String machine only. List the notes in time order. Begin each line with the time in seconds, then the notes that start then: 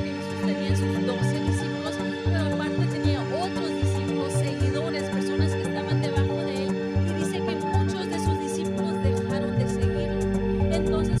Already playing: G3 D4 A#4 G5 A5
8.26 G3
8.33 A#3
8.62 A#4 G5